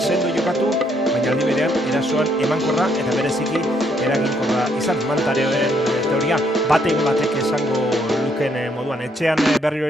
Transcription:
<<
  \new Staff \with { instrumentName = "Soft synth lead" } { \time 4/4 \key g \major \tempo 4 = 175 d''4 c''4 e''8 d''4 c''8~ | c''4 b'4 a'2~ | a'2 r4. b'8~ | b'4. r8 a'4 b'4 |
d''8 a'2.~ a'8~ | a'1~ | a'2. r4 | }
  \new Staff \with { instrumentName = "Ambient pad" } { \time 4/4 \key g \major << { g'1~ | g'1~ | g'1~ | g'1~ |
g'1 | fis''1 | r1 | } \\ { <a c'>1~ | <a c'>1~ | <a c'>1 | <e' b'>1~ |
<e' b'>1~ | <e' b'>1 | r1 | } >> }
  \new Staff \with { instrumentName = "Grand piano" } { \time 4/4 \key g \major <a c' e' g' b'>4. <a c' e' g' b'>8 r4. <a c' e' g' a'>8 | <a c' e' g' c''>4. <a c' e' g' b'>8 r4. <a c' e' g' a'>8 | <a c' e' g' b'>4. <a c' e' g' b'>8 r8 <a c' e' g' b'>8. <a c' e' g' d''>8. | <a d' e' g' b'>4. <a d' e' g' b'>8 r4. <a d' e' g' a'>8 |
<a d' e' g' b'>4. <a d' e' g' b'>8 r4. <a d' e' g' a'>8 | <a d' e' g' b'>4. <a d' e' g' b'>8 r4. <a d' e' g' a'>8 | r1 | }
  \new DrumStaff \with { instrumentName = "Drums" } \drummode { \time 4/4 <hh cymr>16 sn16 <hh cymr>8 <hh cymr sn>16 ss16 <hh cymr>8 <hh cymr>16 ss16 <hh cymr>8 <hh cymr sn>8 <hh cymr sn>16 ss16 | <hh cymr>16 sn16 <hh cymr>16 sn16 <hh cymr sn>16 sn16 <hh cymr>8 <hh cymr>16 cymr16 <hh cymr>8 <hh cymr sn>8 <hh hho>16 ss16 | <hh cymr>16 sn16 <hh cymr>8 <hh cymr sn>16 ss16 <hh cymr>8 <hh cymr>16 ss16 <hh cymr>8 <hh cymr sn>8 <hh cymr sn>16 ss16 | <hh cymr>16 sn16 <hh cymr>16 sn16 <hh cymr sn>16 sn16 <hh cymr>8 <hh cymr>16 cymr16 <hh cymr>8 <hh cymr sn>8 <hh hho>8 |
<hh cymr>16 sn16 <hh cymr>8 <hh cymr sn>8 <hh cymr>8 <hh cymr>8 <hh cymr>8 <hh cymr sn>8 <hh cymr sn>8 | <hh cymr>16 sn16 <hh cymr>16 sn16 <hh cymr sn>16 sn16 <hh cymr>8 <hh cymr>16 cymr16 <hh cymr>8 <hh cymr sn>8 <hh cymr sn>8 | r4 r4 r4 r16 sn16 sn8 | }
>>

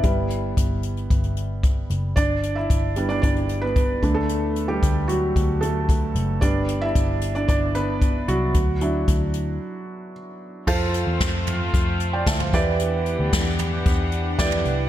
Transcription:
<<
  \new Staff \with { instrumentName = "Felt piano" } { \time 4/4 \key g \major \tempo 4 = 113 << { e''2.~ e''8 r8 | <d' d''>8. <e' e''>4 <d' d''>16 <d' d''>8. <b b'>4 <a a'>16~ | <a a'>8. <g g'>8. <fis fis'>4 <a a'>4 r8 | d''8. <e' e''>4 <d' d''>16 <d' d''>8 <b b'>4 <fis fis'>8~ |
<fis fis'>2. r4 | r2 r8. <d'' g''>16 <e'' a''>16 <c'' f''>8 r16 | r1 | } \\ { r1 | r1 | r1 | r1 |
r1 | <f' a' c'' f''>2 r4. <e' g' b' d''>8~ | <e' g' b' d''>4. r4. <e' g' b' d''>4 | } >> }
  \new Staff \with { instrumentName = "Felt piano" } { \time 4/4 \key g \major <g b e'>1 | r4. <g b d'>4. r8 <d a d'>8~ | <d a d'>2.~ <d a d'>8 r8 | <g b d'>1 |
r8 <fis d' e'>2.~ <fis d' e'>8 | r2. r8 e8~ | e4 r2. | }
  \new Staff \with { instrumentName = "String section" } { \time 4/4 \key g \major r1 | r1 | r1 | r1 |
r1 | <a c' f'>2.~ <a c' f'>8 <e b d' g' fis''>8~ | <e b d' g' fis''>1 | }
  \new Staff \with { instrumentName = "Picked electric bass" } { \clef bass \time 4/4 \key g \major g,,4 g,,4 g,,4. fis,,8 | g,,4 g,,4 g,,4. d,8~ | d,4 d,4 d,4. fis,,8 | g,,4 g,,4 g,,4. c,8 |
d,4 d,4 r2 | f,8. e,16 f,4 f,4 d,8 e,8~ | e,8. d,16 r4 e,4 e,8 c,8 | }
  \new DrumStaff \with { instrumentName = "Drums" } \drummode { \time 4/4 <hh bd>8 hh8 <hh bd>8 hh16 hh16 <hh bd>16 hh16 hh8 <hh bd>8 hh8 | <hh bd>8 hh8 <hh bd>8 hh16 hh16 <hh bd>16 hh16 hh8 <hh bd>8 <hh bd>8 | hh8 hh8 <hh bd>8 hh8 <hh bd>8 hh8 <hh bd>8 hh8 | <hh bd>8 hh8 <hh bd>8 hh16 hh16 <hh bd>8 hh8 <hh bd>8 hh8 |
<hh bd>8 hh8 <hh bd>8 hh8 r4 r4 | <cymc bd>8 hh8 <hh bd sn>8 <hh tomfh>8 <hh bd>8 hh8 <hh bd sn>16 tomfh16 <hh bd sn>8 | hh8 hh8 <hh bd sn>8 <hh tomfh>8 <hh bd>8 hh8 <hh bd sn>16 tomfh16 hh8 | }
>>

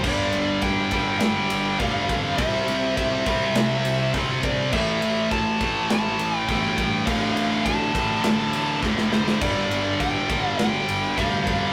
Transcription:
<<
  \new Staff \with { instrumentName = "Lead electric guitar" } { \time 4/4 \key g \dorian \tempo 4 = 102 d''4 g''4 g''4 f''4 | e''4 e''2 r8 d''8 | e''4 a''4 a''4 g''4 | f''4 a''2 r8 c''8 |
d''4 g''4 g''4 f''4 | }
  \new Staff \with { instrumentName = "Distorted electric guitar" } { \clef bass \time 4/4 \key g \dorian <g, d g>4. <g, d g>4. <g, d g>4 | <c g c'>4. <c g c'>4. <c g c'>4 | <a, e a>4. <a, e a>4. <a, e a>4 | <d, a, d>4. <d, a, d>4. <d, a, d>4 |
<g, d g>4. <g, d g>4. <g, d g>4 | }
  \new Staff \with { instrumentName = "Picked electric bass" } { \clef bass \time 4/4 \key g \dorian g,,8 g,,8 g,,8 g,,8 g,,8 g,,8 f,,8 f,8 | c,8 c,8 c,8 c,8 c,8 c,8 g,,4 | a,,8 a,,8 a,,8 a,,8 a,,8 a,,8 g,,8 g,8 | a,,8 a,,8 a,,8 a,,8 a,,8 a,,8 f,,4 |
g,,8 g,,8 g,,8 g,,8 g,,8 g,,8 f,,8 f,8 | }
  \new DrumStaff \with { instrumentName = "Drums" } \drummode { \time 4/4 <cymc bd>8 cymr8 <bd cymr>8 <bd cymr>8 <cymr sn>8 cymr8 <bd cymr>8 <bd cymr>8 | <bd cymr>8 cymr8 <bd cymr>8 <bd cymr>8 <cymr sn>8 cymr8 <bd cymr>8 <bd cymr>8 | <cymc bd>8 cymr8 <bd cymr>8 <bd cymr>8 <cymr sn>8 cymr8 <bd cymr>8 <bd cymr>8 | <bd cymr>8 cymr8 <bd cymr>8 <bd cymr>8 <cymr sn>8 cymr8 <bd sn>16 sn16 sn16 sn16 |
<cymc bd cymr>8 cymr8 <bd cymr>8 <bd cymr>8 <cymr sn>8 cymr8 <bd cymr>8 <bd cymr>8 | }
>>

